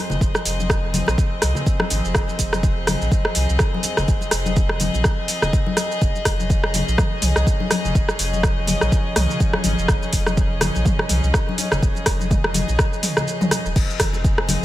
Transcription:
Already playing: string section F3 C4 G#4 D#5
0.10 sub bass F1, low conga, shaker
0.21 sub bass F1, kick, shaker
0.34 cross-stick, muted conga, shaker
0.45 sub bass F1, open hi-hat, shaker
0.60 high conga, shaker
0.70 kick, cross-stick, muted conga, shaker
0.94 open hi-hat, high conga, low conga, shaker
1.07 sub bass A#1, cross-stick, muted conga, shaker
1.18 kick, shaker
1.42 sub bass C2, cross-stick, open hi-hat, muted conga, shaker
1.55 low conga, shaker
1.66 kick, shaker
1.79 cross-stick, high conga
1.90 sub bass G#1, open hi-hat, muted conga, high conga, shaker
2.05 sub bass F1, shaker
2.15 sub bass F1, kick, cross-stick, shaker
2.28 muted conga, shaker
2.39 sub bass F1, kick, open hi-hat, shaker
2.53 cross-stick, high conga, shaker
2.63 kick, shaker
2.87 cross-stick, open hi-hat, high conga, low conga, shaker
3.01 sub bass A#1, muted conga, shaker
3.12 kick, high conga, shaker
3.25 cross-stick
3.35 sub bass C2, open hi-hat, muted conga, shaker
3.49 sub bass C2, shaker
3.59 kick, cross-stick, shaker
3.74 high conga
3.83 open hi-hat, muted conga, high conga, shaker
3.97 sub bass F1, cross-stick, low conga, shaker
4.08 sub bass F1, kick, shaker
4.21 muted conga, shaker
4.31 sub bass F1, cross-stick, open hi-hat, shaker
4.46 high conga, shaker
4.56 kick, shaker
4.69 cross-stick
4.80 open hi-hat, high conga, low conga, shaker
4.94 sub bass A#1, muted conga, shaker
5.04 kick, cross-stick, shaker
5.28 open hi-hat, muted conga, shaker
5.42 sub bass D#1, cross-stick, low conga, shaker
5.53 kick, shaker
5.67 high conga
5.77 cross-stick, open hi-hat, muted conga, high conga, shaker
5.91 shaker
6.01 sub bass F1, string section F3 C#4, kick, shaker
6.15 muted conga, shaker
6.25 sub bass F1, kick, cross-stick, open hi-hat, shaker
6.40 high conga, shaker
6.50 kick, shaker
6.64 cross-stick
6.74 open hi-hat, high conga, low conga, shaker
6.88 sub bass A#1, muted conga, shaker
6.98 kick, cross-stick, mid tom, high conga, shaker
7.22 sub bass C2, mid tom, open hi-hat, muted conga, shaker
7.36 sub bass C2, cross-stick, shaker
7.47 kick, shaker
7.60 high conga
7.71 cross-stick, open hi-hat, muted conga, high conga, shaker
7.84 sub bass F1, low conga, shaker
7.95 sub bass F1, kick, shaker
8.09 cross-stick, muted conga, shaker
8.19 sub bass F1, open hi-hat, shaker
8.33 high conga, shaker
8.43 kick, cross-stick, muted conga, shaker
8.67 open hi-hat, high conga, low conga, shaker
8.81 sub bass A#1, cross-stick, muted conga, shaker
8.92 kick, shaker
9.16 sub bass C2, cross-stick, mid tom, open hi-hat, muted conga, shaker
9.29 low conga, shaker
9.40 kick, shaker
9.53 cross-stick, high conga
9.64 sub bass G#1, open hi-hat, muted conga, high conga, shaker
9.78 sub bass F1, shaker
9.88 sub bass F1, kick, cross-stick, shaker
10.02 muted conga, shaker
10.13 sub bass F1, kick, open hi-hat, shaker
10.26 cross-stick, high conga, shaker
10.36 kick, muted conga, shaker
10.61 cross-stick, open hi-hat, high conga, low conga, shaker
10.75 sub bass A#1, muted conga, shaker
10.85 kick, mid tom, high conga, shaker
10.99 cross-stick
11.09 sub bass C2, mid tom, open hi-hat, muted conga, shaker
11.23 sub bass C2, shaker
11.34 kick, cross-stick, shaker
11.49 high conga
11.58 open hi-hat, muted conga, high conga, shaker
11.72 sub bass F1, cross-stick, low conga, shaker
11.83 sub bass F1, kick, shaker
11.95 muted conga, shaker
12.06 sub bass F1, kick, cross-stick, open hi-hat, shaker
12.20 high conga, shaker
12.30 kick, mid tom, muted conga, shaker
12.44 cross-stick
12.54 open hi-hat, high conga, low conga, shaker
12.68 sub bass A#1, muted conga, shaker
12.79 kick, cross-stick, shaker
12.93 shaker
13.03 mid tom, open hi-hat, muted conga, shaker
13.17 cross-stick, low conga, shaker
13.28 shaker
13.41 mid tom, high conga, shaker
13.51 cross-stick, open hi-hat, muted conga, high conga, shaker
13.65 sub bass D#1, shaker
13.75 sub bass F1, string section F3 C4 G#4 D#5, kick, crash, shaker
13.90 shaker
14.00 sub bass F1, kick, cross-stick, mid tom, open hi-hat, shaker
14.13 muted conga, high conga, shaker
14.24 kick, shaker
14.38 cross-stick
14.48 open hi-hat, muted conga, high conga, low conga, shaker

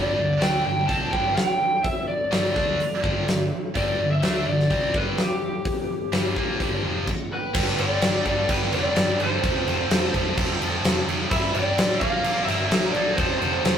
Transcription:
Already playing: picked electric bass G1, distorted electric guitar G2 D3 G3, lead electric guitar D5
0.16 picked electric bass G1, distorted electric guitar G2 D3
0.39 picked electric bass D2, distorted electric guitar D3 A3 D4, lead electric guitar G5, snare, open hi-hat
0.64 picked electric bass G1, distorted electric guitar G2 D3, lead electric guitar G5
0.87 picked electric bass C2, distorted electric guitar C3 G3 C4, lead electric guitar A5, kick, open hi-hat
1.12 picked electric bass G1, distorted electric guitar G2 D3 G3, lead electric guitar G5, kick
1.36 lead electric guitar G5, snare, open hi-hat
1.83 lead electric guitar E5, kick, open hi-hat
2.08 lead electric guitar D5
2.31 picked electric bass G1, distorted electric guitar G2 D3 G3, lead electric guitar D5, snare, open hi-hat
2.55 picked electric bass D2, distorted electric guitar D3 A3 D4, kick, snare
2.79 muted distorted electric guitar stroke, muted picked electric bass stroke, open hi-hat
3.03 picked electric bass G1, distorted electric guitar G2 D3 G3, kick
3.26 picked electric bass G1, distorted electric guitar G2 D3, snare, open hi-hat
3.75 picked electric bass G1, distorted electric guitar G2 D3 G3, lead electric guitar D5, kick, open hi-hat
3.98 picked electric bass G1, distorted electric guitar G2 D3
4.11 lead electric guitar E5
4.22 picked electric bass D2, distorted electric guitar D3 A3 D4, snare, open hi-hat
4.46 picked electric bass G1, distorted electric guitar G2 D3, lead electric guitar D5
4.60 snare
4.70 picked electric bass C2, distorted electric guitar C3 G3 C4, kick, open hi-hat
4.94 picked electric bass G1, distorted electric guitar G2 D3 G3, lead electric guitar B4, kick
5.18 lead electric guitar G4, snare, open hi-hat
5.65 kick, open hi-hat
6.12 picked electric bass G1, distorted electric guitar G2 D3 G3, snare, open hi-hat
6.36 picked electric bass A#1, distorted electric guitar A#2 F3 A#3, kick
6.59 picked electric bass G1, distorted electric guitar G2 D3 G3, kick, open hi-hat
6.83 picked electric bass F1, distorted electric guitar F2 C3 F3
7.07 kick, crash
7.32 lead electric guitar G4 B4
7.54 picked electric bass G1, distorted electric guitar G2 D3 G3, kick, crash
7.78 picked electric bass G1, distorted electric guitar G2 D3 G3, lead electric guitar G4 D5, crash
8.01 picked electric bass G1, distorted electric guitar G2 D3 G3, snare, crash
8.24 picked electric bass G1, distorted electric guitar G2 D3 G3, lead electric guitar A4 D5, kick, crash
8.48 picked electric bass G1, distorted electric guitar G2 D3 G3, lead electric guitar G4 B4, kick, crash
8.72 picked electric bass F1, distorted electric guitar G2 D3 G3, lead electric guitar G4 D5, crash
8.96 picked electric bass G1, distorted electric guitar G2 D3 G3, snare, crash
9.19 picked electric bass G1, distorted electric guitar G2 D3 G3, lead electric guitar A4 C5, crash
9.42 picked electric bass F1, distorted electric guitar F2 C3 F3, kick, crash
9.66 picked electric bass F1, distorted electric guitar F2 C3 F3, crash
9.89 picked electric bass F1, distorted electric guitar F2 C3 F3, snare, crash
10.14 picked electric bass F1, distorted electric guitar F2 C3 F3, kick, crash
10.37 picked electric bass F1, distorted electric guitar F2 C3 F3, kick, crash
10.61 distorted electric guitar F2 C3 F3, picked electric bass F2, crash
10.83 picked electric bass F1, distorted electric guitar F2 C3 F3, snare, crash
11.07 picked electric bass F1, distorted electric guitar F2 C3 F3, crash
11.30 picked electric bass G1, distorted electric guitar G2 D3 G3, lead electric guitar B4 E5, kick, crash
11.53 picked electric bass G1, distorted electric guitar G2 D3 G3, lead electric guitar G4 D5, crash
11.77 picked electric bass A1, distorted electric guitar G2 D3 G3, snare, crash
11.98 picked electric bass A#1, distorted electric guitar A#2 F3, lead electric guitar D5 F5, kick, crash
12.02 distorted electric guitar A#3
12.24 picked electric bass A#1, distorted electric guitar A#2 F3 A#3, crash
12.43 picked electric bass G1, distorted electric guitar A#2, lead electric guitar A#4 E5
12.48 distorted electric guitar F3 A#3, snare, crash
12.71 picked electric bass A#1, distorted electric guitar A#2 F3 A#3, snare, crash
12.91 picked electric bass A#1, distorted electric guitar A#2, lead electric guitar A4 D5, crash
12.95 distorted electric guitar F3 A#3
13.14 lead electric guitar A4 C5
13.18 picked electric bass F1, distorted electric guitar F2 C3 F3, kick, crash
13.39 picked electric bass F1, distorted electric guitar F2 C3 F3, lead electric guitar A4 C5, crash
13.64 picked electric bass F1, distorted electric guitar F2 C3 F3, snare, crash

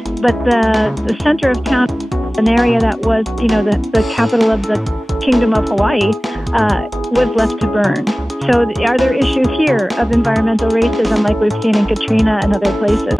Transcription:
0.06 analog synth bass G#1, tine electric piano G#3 B3 E4, closed hi-hat
0.17 closed hi-hat
0.28 analog synth bass C#2, tine electric piano G#3 C#4 E4, kick, closed hi-hat
0.40 analog synth bass C#2
0.51 tine electric piano G#3 C#4 F#4, closed hi-hat
0.63 analog synth bass C#2, closed hi-hat
0.74 analog synth bass C#2, tine electric piano G#3 C#4 E4, snare, closed hi-hat
0.86 analog synth bass C#3
0.97 analog synth bass C#2, tine electric piano G#3 C#4 E4, closed hi-hat
1.09 closed hi-hat
1.20 analog synth bass C#2, tine electric piano G#3 C#4 E4, kick, closed hi-hat
1.43 analog synth bass C#2, tine electric piano G#3 C#4 F#4, kick, closed hi-hat
1.54 analog synth bass C#2, closed hi-hat
1.66 analog synth bass B1, tine electric piano G#3 C#4 E4, snare, closed hi-hat
1.89 analog synth bass C#2, tine electric piano G#3 C#4 E4, kick, closed hi-hat
2.00 closed hi-hat
2.12 analog synth bass B1, tine electric piano B3 C#4 F#4, kick, closed hi-hat
2.23 analog synth bass B1
2.34 tine electric piano B3 C#4 F#4, closed hi-hat
2.46 analog synth bass B1, closed hi-hat
2.57 analog synth bass B1, tine electric piano B3 C#4 F#4, snare, closed hi-hat
2.69 analog synth bass B2
2.80 analog synth bass B1, tine electric piano B3 C#4 F#4, kick, closed hi-hat
2.92 closed hi-hat
3.03 analog synth bass B1, tine electric piano B3 C#4 F#4, kick, closed hi-hat
3.26 analog synth bass B1, tine electric piano B3 C#4 F#4, closed hi-hat
3.38 analog synth bass B1, closed hi-hat
3.49 analog synth bass A1, tine electric piano B3 C#4 F#4, snare, closed hi-hat
3.72 analog synth bass B1, tine electric piano B3 C#4 E4, kick, closed hi-hat
3.84 closed hi-hat
3.95 analog synth bass A1, tine electric piano C#4 E4 A4, kick, closed hi-hat, crash
4.18 analog synth bass A2, tine electric piano C#4 E4 A4, closed hi-hat
4.29 closed hi-hat
4.41 tine electric piano C#4 E4 A4, snare, closed hi-hat
4.52 analog synth bass A1
4.64 tine electric piano C#4 E4 A4, closed hi-hat
4.75 analog synth bass A2, closed hi-hat
4.86 analog synth bass A1, tine electric piano C#4 E4 A4, kick, closed hi-hat
5.09 analog synth bass A1, tine electric piano C#4 E4 A4, kick, closed hi-hat
5.21 closed hi-hat
5.32 analog synth bass A1, tine electric piano C#4 E4 A4, snare, closed hi-hat
5.55 analog synth bass F#1, tine electric piano C#4 E4 A4, kick, closed hi-hat
5.67 closed hi-hat
5.78 analog synth bass G#1, tine electric piano B3 E4 G#4, kick, closed hi-hat
6.01 analog synth bass G#2, tine electric piano B3 E4 G#4, closed hi-hat
6.13 closed hi-hat
6.24 tine electric piano B3 E4 G#4, snare, closed hi-hat
6.35 analog synth bass G#1
6.47 tine electric piano B3 E4 G#4, kick, closed hi-hat
6.58 analog synth bass G#2, closed hi-hat
6.70 analog synth bass G#1, tine electric piano B3 E4 G#4, kick, closed hi-hat
6.92 analog synth bass G#1, tine electric piano B3 E4 G#4, closed hi-hat
7.04 closed hi-hat
7.15 analog synth bass G#1, tine electric piano B3 E4 G#4, snare, closed hi-hat
7.38 analog synth bass B1, tine electric piano B3 E4 G#4, open hi-hat
7.50 closed hi-hat
7.61 analog synth bass C#2, tine electric piano C#4 E4 G#4, kick, closed hi-hat
7.84 analog synth bass C#3, tine electric piano C#4 E4 F#4, closed hi-hat
7.96 closed hi-hat
8.07 tine electric piano C#4 E4 G#4, snare, closed hi-hat
8.18 analog synth bass C#2
8.30 tine electric piano C#4 E4 G#4, closed hi-hat
8.41 analog synth bass C#3, closed hi-hat
8.53 analog synth bass C#2, tine electric piano C#4 E4 G#4, kick, closed hi-hat
8.75 analog synth bass C#2, tine electric piano C#4 E4 G#4, kick, closed hi-hat
8.87 closed hi-hat
8.99 analog synth bass C#2, tine electric piano C#4 E4 B4, snare, closed hi-hat
9.22 analog synth bass B1, tine electric piano C#4 E4 G#4, kick, open hi-hat
9.33 closed hi-hat
9.44 analog synth bass C#2, tine electric piano C#4 E4 G#4, kick, closed hi-hat
9.67 analog synth bass C#3, tine electric piano C#4 E4 F#4, closed hi-hat
9.79 closed hi-hat
9.90 tine electric piano C#4 E4 G#4, snare, closed hi-hat
10.02 analog synth bass C#2
10.13 tine electric piano C#4 E4 G#4, kick, closed hi-hat
10.25 analog synth bass C#3, closed hi-hat
10.36 analog synth bass C#2, tine electric piano C#4 E4 G#4, kick, closed hi-hat
10.59 analog synth bass C#2, tine electric piano C#4 E4 G#4, closed hi-hat
10.70 closed hi-hat
10.82 analog synth bass C#2, tine electric piano C#4 E4 G#4, snare, closed hi-hat
10.93 snare
11.05 analog synth bass G#1, tine electric piano C#4 E4 G#4, snare, open hi-hat
11.16 snare, closed hi-hat
11.28 analog synth bass A1, tine electric piano C#4 E4 A4, kick, closed hi-hat
11.50 analog synth bass A2, tine electric piano C#4 E4 A4, closed hi-hat
11.62 closed hi-hat
11.73 tine electric piano C#4 E4 A4, snare, closed hi-hat
11.85 analog synth bass A1
11.96 tine electric piano C#4 E4 A4, closed hi-hat
12.08 analog synth bass A2, closed hi-hat
12.19 analog synth bass A1, tine electric piano C#4 E4 A4, kick, closed hi-hat
12.42 analog synth bass A1, tine electric piano C#4 E4 A4, kick, closed hi-hat
12.54 closed hi-hat
12.65 analog synth bass A1, tine electric piano C#4 E4 A4, snare, closed hi-hat
12.88 analog synth bass F#1, tine electric piano C#4 E4 A4, kick, open hi-hat
13.00 closed hi-hat
13.11 analog synth bass G#1, tine electric piano B3 E4 G#4, kick, closed hi-hat

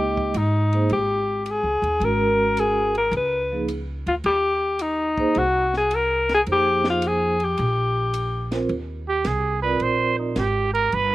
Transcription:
Already playing: upright bass C#2, vibraphone G#3 A#3 D#4 D#5, alto saxophone G4
0.17 kick
0.34 upright bass G#2, alto saxophone D#4, hi-hat pedal, ride
0.73 vibraphone A#3 D#4 G#4 C5, ride
0.90 upright bass G#1, alto saxophone G4, ride
1.45 alto saxophone G4, hi-hat pedal, ride
1.50 alto saxophone G#4
1.63 upright bass C#2
1.82 upright bass D#2, ride
2.00 upright bass G#1, vibraphone G#3 C#4 F#4 A#4, ride
2.05 alto saxophone A#4
2.57 alto saxophone G#4, hi-hat pedal, ride
2.95 alto saxophone A#4, ride
3.11 upright bass C#2, ride
3.16 alto saxophone B4
3.52 vibraphone F3 A#3 D#4 G#4
3.68 hi-hat pedal, ride
4.06 upright bass D2, alto saxophone F4, ride
4.24 upright bass D#2, alto saxophone G4, ride
4.79 alto saxophone D#4, hi-hat pedal, ride
5.18 vibraphone A#3 D#4 G#4 C5, kick
5.35 upright bass C2, alto saxophone F#4, ride
5.74 alto saxophone G#4, snare
5.91 hi-hat pedal, ride
5.95 alto saxophone A#4
6.29 snare, ride
6.34 alto saxophone G#4
6.46 upright bass F2, vibraphone A#3 D#4 G#4 C5, ride
6.52 alto saxophone G4
6.84 snare
6.90 alto saxophone F4
7.02 hi-hat pedal, ride
7.07 alto saxophone G#4
7.40 alto saxophone G4, ride
7.57 upright bass A#1, ride
8.14 hi-hat pedal, ride
8.51 vibraphone C4 F4 A#4 C5, snare, ride
8.69 upright bass D#2, ride
9.09 trumpet G4
9.25 upright bass C2, trumpet G#4, snare, hi-hat pedal, ride
9.62 vibraphone C4 F4 A#4 D5, trumpet B4
9.80 upright bass A#1, trumpet C5, ride
10.19 trumpet D#4
10.36 upright bass G#1, trumpet G4, snare, hi-hat pedal, ride
10.74 trumpet A#4, ride
10.92 upright bass G1, trumpet B4, ride

